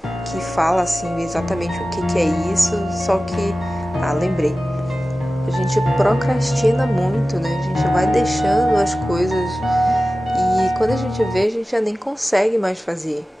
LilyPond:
<<
  \new Staff \with { instrumentName = "Harp" } { \time 4/4 \key bes \minor \tempo 4 = 63 << { r4 \tuplet 3/2 { r4 bes''8~ } bes''2 | r4 \tuplet 3/2 { r4 a''8 } r4 \tuplet 3/2 { r4 bes''8~ } | bes''4~ \tuplet 3/2 { bes''4 bes''8~ } bes''2 | } \\ { \tuplet 3/2 { f''8 des''8 f''8 des''8 f,4 f''8 des''8 f''8 des''8 f,8 bes''8 } | \tuplet 3/2 { ees''8 c''8 ees''8 c''8 c4 f''8 bes'8 f''8 bes'8 des4 } | \tuplet 3/2 { ges''8 bes'8 ges''8 bes'8 bes,4 ges''8 bes'8 ges''8 bes'8 bes,8 bes''8 } | } >> }
  \new Staff \with { instrumentName = "Harp" } { \clef bass \time 4/4 \key bes \minor bes,,16 des'4.~ des'16 f,16 des'4.~ des'16 | c,16 c'4.~ c'16 des,16 bes4.~ bes16 | ees,16 bes4.~ bes16 bes,16 bes4.~ bes16 | }
>>